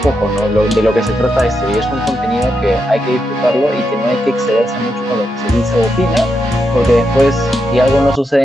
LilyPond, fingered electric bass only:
\new Staff \with { instrumentName = "Fingered electric bass" } { \clef bass \time 4/4 \key ais \phrygian \tempo 4 = 88 gis,,8. gis,,8 r16 b,,2 b,,8 | r1 | ais,,8. ais,,8. ais,,8 ais,,4. gis,,8 | }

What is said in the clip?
poco ¿no? Lo, de lo que se trata esto y es un contenido que hay que disfrutarlo y que no hay que excederse mucho con lo que se dice o opina, porque después si algo no sucede